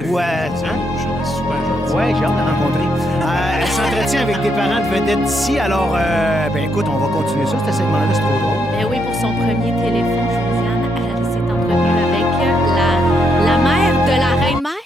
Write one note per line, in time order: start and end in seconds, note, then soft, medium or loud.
0.00 0.29 G#1 medium
0.00 0.29 G#2 medium
0.00 0.43 G#2 soft
0.00 0.45 G#2 soft
0.00 2.79 C3 soft
0.00 0.34 G#3 soft
0.00 0.52 G#3 soft
0.00 0.52 C4 soft
0.00 0.39 G#4 soft
0.00 0.14 A#4 soft
0.00 0.50 A#4 soft
0.11 0.46 G#4 medium
0.11 0.48 F5 medium
0.11 0.47 F5 medium
0.25 0.49 A#4 soft
0.30 3.27 F2 medium
0.35 3.18 G#3 soft
0.40 3.31 D#4 soft
0.44 1.19 C5 medium
0.44 1.21 G#5 medium
0.44 3.34 C6 soft
0.49 3.29 F1 medium
0.49 3.29 F2 medium
0.49 1.88 F2 medium
0.49 6.08 G#3 medium
0.49 3.29 D#4 medium
0.49 6.08 F4 medium
0.49 1.21 G#5 medium
0.72 1.11 G#3 soft
0.97 1.35 D#4 soft
1.20 1.93 C#5 medium
1.20 1.60 D#5 soft
1.20 1.91 A#5 medium
1.20 1.93 A#5 medium
1.44 1.83 G#4 soft
1.69 2.07 C5 medium
1.91 2.30 C3 soft
1.91 3.33 C5 medium
1.91 3.33 G#5 medium
1.91 3.30 G#5 loud
2.15 2.53 G#3 medium
2.39 2.77 D#4 soft
2.62 3.00 C5 medium
2.86 3.24 G#4 medium
3.09 3.33 C5 medium
3.15 6.06 C#3 medium
3.19 7.09 G#3 soft
3.24 6.10 C#4 soft
3.28 4.68 C#2 medium
3.28 6.08 C#2 medium
3.28 6.13 C#5 soft
3.28 4.03 G5 medium
3.33 6.08 C#2 medium
3.33 6.08 C#4 medium
3.33 4.01 A#4 medium
3.33 4.01 G5 medium
3.56 3.93 G#3 soft
3.79 4.16 C#4 medium
4.02 5.74 G#4 medium
4.02 4.39 C#5 medium
4.02 5.77 F5 medium
4.25 4.63 G#4 soft
4.49 4.86 C#5 medium
4.72 5.10 G#2 soft
4.95 5.33 G#3 soft
5.17 5.55 C#4 soft
5.64 6.02 G#4 medium
5.75 6.11 A#4 medium
5.75 6.13 G5 medium
5.75 6.12 G5 medium
5.87 6.11 C#5 soft
5.94 8.85 G#2 medium
5.99 8.87 G3 soft
6.03 8.89 D#4 soft
6.08 7.47 G#2 medium
6.08 6.81 G#5 medium
6.08 8.92 C6 soft
6.12 8.87 G#1 medium
6.12 8.87 G#2 medium
6.12 8.87 C3 medium
6.12 8.75 C3 medium
6.12 8.75 D#3 medium
6.12 8.87 G3 medium
6.12 6.82 C5 medium
6.12 6.57 G#5 medium
6.36 6.73 G3 soft
6.59 6.96 D#4 medium
6.80 7.51 C#5 medium
6.80 7.19 D#5 medium
6.80 7.53 A#5 medium
6.80 7.50 A#5 medium
7.04 7.42 G4 medium
7.28 7.65 C5 medium
7.50 7.88 D#3 medium
7.50 8.91 C5 medium
7.50 8.91 G#5 loud
7.50 8.92 G#5 medium
7.74 8.11 G3 medium
7.97 8.34 D#4 medium
8.20 8.58 C5 medium
8.44 8.82 G3 medium
8.67 8.91 C5 medium
8.73 11.64 A#2 medium
8.78 11.55 F3 medium
8.82 11.69 C#4 soft
8.87 11.67 A#1 medium
8.87 10.26 A#2 medium
8.87 11.71 C#5 medium
8.87 9.62 G5 medium
8.91 11.67 A#2 medium
8.91 14.51 F3 medium
8.91 11.67 C#4 medium
8.91 14.51 F4 medium
8.91 9.60 A#4 medium
8.91 9.61 G5 medium
9.13 9.51 F3 medium
9.36 9.74 C#4 medium
9.60 11.32 A#4 medium
9.60 9.97 C#5 medium
9.60 11.35 F5 loud
9.60 11.36 F5 medium
9.83 10.21 F4 medium
10.06 10.44 C#5 medium
10.30 10.68 A#3 medium
10.54 10.91 F3 medium
10.77 11.14 C#4 medium
11.00 11.38 C#5 medium
11.23 11.61 F4 medium
11.47 11.70 C#5 medium
11.52 14.49 F2 medium
11.57 14.40 F3 medium
11.61 14.53 D#4 medium
11.65 12.35 C5 loud
11.65 14.55 C6 medium
11.69 14.50 F1 medium
11.69 13.06 F2 medium
11.69 14.51 F2 medium
11.69 14.51 D#4 loud
11.69 14.52 D#4 medium
11.69 12.35 G#5 loud
11.69 12.41 G#5 loud
11.93 12.30 F3 medium
12.17 12.54 D#4 medium
12.38 13.10 C#5 medium
12.38 12.77 D#5 medium
12.38 13.10 A#5 medium
12.38 13.12 A#5 loud
12.63 13.01 F4 medium
12.86 13.24 C5 medium
13.10 13.48 C3 medium
13.10 14.52 C5 loud
13.10 14.56 G#5 loud
13.10 14.55 G#5 loud
13.34 13.72 F3 medium
13.57 13.96 D#4 medium
13.81 14.20 C5 medium
14.05 14.45 F4 medium
14.30 14.55 C5 medium
14.37 14.61 C#3 medium
14.41 14.61 F3 medium
14.45 14.61 C#4 medium
14.50 14.61 C#2 medium
14.50 14.61 C#5 medium
14.54 14.61 C#2 medium
14.54 14.61 F3 loud
14.54 14.61 C#4 loud
14.54 14.61 F4 loud
14.54 14.61 F5 loud
14.54 14.61 C#6 loud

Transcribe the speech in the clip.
fine, euh, Josiane hein? Aubuchon, elle est super gentille. Ouais, j'ai hâte de la rencontrer. Euh, elle s'entretient avec des parents de vedettes d'ici. Alors, euh, ben écoute, on va continuer ça. Ce segment-là, c'est trop drôle. Ben oui, pour son premier téléphone, Josiane, elle s'est entretenue avec la, la mère de la reine-mère.